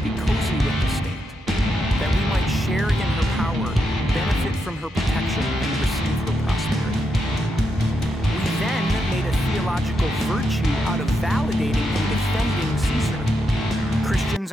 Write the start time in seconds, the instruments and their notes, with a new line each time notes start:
0.06 picked electric bass D1, overdriven electric guitar D2 A2
0.17 crash
0.27 picked electric bass D1, overdriven electric guitar D2 A2 D3, kick
0.50 picked electric bass D1, overdriven electric guitar D2 A2
0.60 picked electric bass D2, overdriven electric guitar D3 A3 D4, kick, crash
0.82 picked electric bass F1, overdriven electric guitar F2 C3, kick
1.04 crash
1.48 picked electric bass F1, overdriven electric guitar F2 C3, snare, crash
1.59 picked electric bass D1, overdriven electric guitar D2 A2, kick, snare
1.70 picked electric bass A1, overdriven electric guitar A2 E3
1.81 picked electric bass D1, overdriven electric guitar D2 A2
1.91 picked electric bass C2, overdriven electric guitar C3 G3 C4, kick, crash
2.13 picked electric bass D2, overdriven electric guitar D3 A3 D4, kick
2.34 picked electric bass D1, overdriven electric guitar D2 A2, kick, crash
2.46 picked electric bass D1, overdriven electric guitar D2 A2
2.68 picked electric bass D1, overdriven electric guitar D2 A2
2.79 crash
2.89 picked electric bass C2, overdriven electric guitar C3 G3 C4, kick
3.22 kick, snare, crash
3.33 picked electric bass D1, overdriven electric guitar D2 A2
3.55 picked electric bass D1, overdriven electric guitar D2 A2
3.66 crash
3.76 picked electric bass D1, overdriven electric guitar D2 A2 D3, kick
3.98 picked electric bass D1, overdriven electric guitar D2 A2
4.09 picked electric bass D2, overdriven electric guitar D3 A3 D4, kick, crash
4.31 picked electric bass F1, overdriven electric guitar F2 C3, kick
4.54 crash
4.96 picked electric bass F1, overdriven electric guitar F2 C3, snare, crash
5.07 picked electric bass D1, overdriven electric guitar D2 A2, kick
5.18 picked electric bass A1, overdriven electric guitar A2 E3
5.29 picked electric bass D1, overdriven electric guitar D2 A2
5.39 picked electric bass C2, overdriven electric guitar C3 G3 C4, snare
5.61 picked electric bass D2, overdriven electric guitar D3 A3 D4, snare
5.73 snare
5.83 picked electric bass D1, overdriven electric guitar D2 A2 D3, kick, ride
6.04 picked electric bass D1, overdriven electric guitar D2 A2, ride
6.27 picked electric bass D1, overdriven electric guitar D2 A2, ride
6.48 picked electric bass A1, overdriven electric guitar D2 A2 D3, kick, ride
6.70 picked electric bass D2, overdriven electric guitar D2 A2, snare, ride
6.92 overdriven electric guitar D2 A2, snare, ride
7.14 picked electric bass C2, overdriven electric guitar D2 A2 D3, kick, ride
7.36 picked electric bass A1, overdriven electric guitar D2 A2, ride
7.58 picked electric bass D1, overdriven electric guitar D2 A2, kick, ride
7.80 picked electric bass D1, overdriven electric guitar D2 A2, ride
8.02 picked electric bass D1, overdriven electric guitar D2 A2, ride
8.24 picked electric bass A1, overdriven electric guitar D2 A2 D3, kick, ride
8.46 picked electric bass A1, overdriven electric guitar A2 E3 A3, snare, ride
8.68 overdriven electric guitar A2 E3 A3, ride
8.89 picked electric bass F1, overdriven electric guitar F2 C3 F3, kick, ride
9.11 picked electric bass C2, overdriven electric guitar F2 C3, ride
9.32 picked electric bass D1, overdriven electric guitar D2 A2 D3, kick, ride
9.55 picked electric bass D1, overdriven electric guitar D2 A2, ride
9.76 picked electric bass D1, overdriven electric guitar D2 A2, ride
9.98 picked electric bass A1, overdriven electric guitar D2 A2 D3, kick, ride
10.20 overdriven electric guitar D2 A2, picked electric bass D2, snare, ride
10.41 overdriven electric guitar D2 A2, ride
10.63 picked electric bass C2, overdriven electric guitar D2 A2 D3, kick, ride
10.86 picked electric bass A1, overdriven electric guitar D2 A2, ride
11.08 picked electric bass D1, overdriven electric guitar D2 A2, kick, ride
11.30 picked electric bass D1, overdriven electric guitar D2 A2, ride
11.52 picked electric bass D1, overdriven electric guitar D2 A2, ride
11.74 picked electric bass A1, overdriven electric guitar D2 A2 D3, kick, ride
11.96 picked electric bass G1, overdriven electric guitar G2 D3 G3, snare, ride
12.18 overdriven electric guitar G2 D3 G3, ride
12.39 picked electric bass G1, overdriven electric guitar G2 D3 G3, kick, ride
12.61 picked electric bass D2, overdriven electric guitar G2 D3, ride
12.83 picked electric bass D1, overdriven electric guitar D2 A2 D3, kick, ride
13.04 picked electric bass D1, overdriven electric guitar D2 A2, ride
13.26 picked electric bass D1, overdriven electric guitar D2 A2, ride
13.48 picked electric bass A1, overdriven electric guitar D2 A2 D3, kick, ride
13.70 picked electric bass D2, overdriven electric guitar D2 A2, snare, ride
13.92 overdriven electric guitar D2 A2, snare, ride
14.14 picked electric bass C2, overdriven electric guitar D2 A2 D3, kick, ride